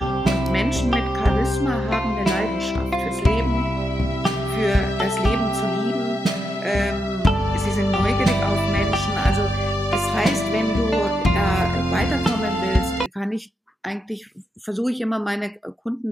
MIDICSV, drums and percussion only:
0, 0, Header, 1, 2, 480
1, 0, Start_track
1, 0, Key_signature, 0, "major"
1, 0, Tempo, 1000000
1, 1560, Time_signature, 4, 2, 24, 8
1, 6268, End_track
2, 0, Start_track
2, 0, Title_t, "Drums"
2, 2, Note_on_c, 9, 43, 56
2, 50, Note_off_c, 9, 43, 0
2, 125, Note_on_c, 9, 38, 117
2, 173, Note_off_c, 9, 38, 0
2, 364, Note_on_c, 9, 43, 60
2, 412, Note_off_c, 9, 43, 0
2, 603, Note_on_c, 9, 36, 76
2, 604, Note_on_c, 9, 43, 59
2, 651, Note_off_c, 9, 36, 0
2, 652, Note_off_c, 9, 43, 0
2, 1087, Note_on_c, 9, 38, 86
2, 1135, Note_off_c, 9, 38, 0
2, 1321, Note_on_c, 9, 43, 65
2, 1369, Note_off_c, 9, 43, 0
2, 1561, Note_on_c, 9, 36, 104
2, 1562, Note_on_c, 9, 43, 97
2, 1609, Note_off_c, 9, 36, 0
2, 1610, Note_off_c, 9, 43, 0
2, 1918, Note_on_c, 9, 43, 63
2, 1966, Note_off_c, 9, 43, 0
2, 2041, Note_on_c, 9, 38, 108
2, 2089, Note_off_c, 9, 38, 0
2, 2279, Note_on_c, 9, 36, 90
2, 2279, Note_on_c, 9, 43, 64
2, 2327, Note_off_c, 9, 36, 0
2, 2327, Note_off_c, 9, 43, 0
2, 2517, Note_on_c, 9, 43, 54
2, 2520, Note_on_c, 9, 36, 86
2, 2565, Note_off_c, 9, 43, 0
2, 2568, Note_off_c, 9, 36, 0
2, 3001, Note_on_c, 9, 38, 80
2, 3049, Note_off_c, 9, 38, 0
2, 3239, Note_on_c, 9, 43, 70
2, 3287, Note_off_c, 9, 43, 0
2, 3479, Note_on_c, 9, 43, 102
2, 3480, Note_on_c, 9, 36, 96
2, 3527, Note_off_c, 9, 43, 0
2, 3528, Note_off_c, 9, 36, 0
2, 3842, Note_on_c, 9, 43, 56
2, 3890, Note_off_c, 9, 43, 0
2, 3964, Note_on_c, 9, 38, 118
2, 4012, Note_off_c, 9, 38, 0
2, 4202, Note_on_c, 9, 43, 65
2, 4250, Note_off_c, 9, 43, 0
2, 4441, Note_on_c, 9, 43, 54
2, 4442, Note_on_c, 9, 36, 84
2, 4489, Note_off_c, 9, 43, 0
2, 4490, Note_off_c, 9, 36, 0
2, 4922, Note_on_c, 9, 38, 87
2, 4970, Note_off_c, 9, 38, 0
2, 5160, Note_on_c, 9, 43, 58
2, 5208, Note_off_c, 9, 43, 0
2, 5400, Note_on_c, 9, 43, 107
2, 5402, Note_on_c, 9, 36, 103
2, 5448, Note_off_c, 9, 43, 0
2, 5450, Note_off_c, 9, 36, 0
2, 5761, Note_on_c, 9, 43, 59
2, 5809, Note_off_c, 9, 43, 0
2, 5885, Note_on_c, 9, 38, 106
2, 5933, Note_off_c, 9, 38, 0
2, 6121, Note_on_c, 9, 36, 93
2, 6121, Note_on_c, 9, 43, 68
2, 6169, Note_off_c, 9, 36, 0
2, 6169, Note_off_c, 9, 43, 0
2, 6268, End_track
0, 0, End_of_file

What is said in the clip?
Und Menschen mit Charisma haben eine Leidenschaft fürs Leben, für das Leben zu lieben. Ähm, sie sind neugierig auf Menschen. Also das heißt, wenn du da weiterkommen willst, kann ich eigentlich versuche ich immer meine Kunden